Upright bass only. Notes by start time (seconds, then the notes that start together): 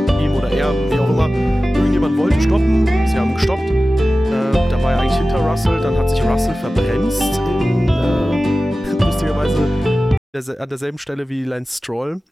0.08 G1
0.92 B1
1.47 G1
2.30 C2
3.14 E2
3.70 C2
4.53 F1
5.37 A1
5.93 F1
6.76 G1
7.60 B1
8.16 G1
9.00 G1
9.83 B1